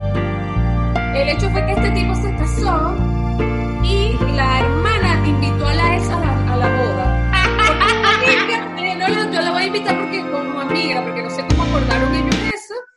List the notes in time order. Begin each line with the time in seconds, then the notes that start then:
Already playing: G1 G2 D3 F3 A#3 D4 G4 D5 F5 G5 D6
0.14 F3 A#3 D4 G4
0.56 A#1
0.95 F3 A#3 D4 G4 A#4 F5
1.37 A1
1.56 D#5
1.76 A#1 A#2 D3 F3 A#3 D4 A4 F5 A5 D6
1.80 D4 A4
2.38 A#1
2.57 F3 A#3 D4 F4
2.99 A#1
3.38 F3 A#3 D4 A4
3.80 A#1
4.20 A1 F3 A#3 D4 C5
4.60 F1 A#4
5.02 G1 G2 D3 F3 A#3 D4 G4 G5
5.63 G1
5.82 F3 A#3 D4 G4
6.23 G1 F3 A#3 D4 G4
6.63 F3 A#3 D4 G4 A4 C5
7.05 A#1
7.45 F3 A#3 D4 G4 A#4
7.85 G1 A4
8.25 F3 C4 D#4 A4 C5 A5 D#6
9.07 F3 C4 D#4 A4
9.88 F3 C4 D#4 A4 C5
10.69 F3 C4 D#4 A4
11.50 A#1 A#2 D3 F3 A#3 C4 D4 A#4 C5 F5 D6, kick, crash, ride
11.91 C4 C5, ride
12.31 F3 A#3 C4 D4 A4 A#4, snare, ride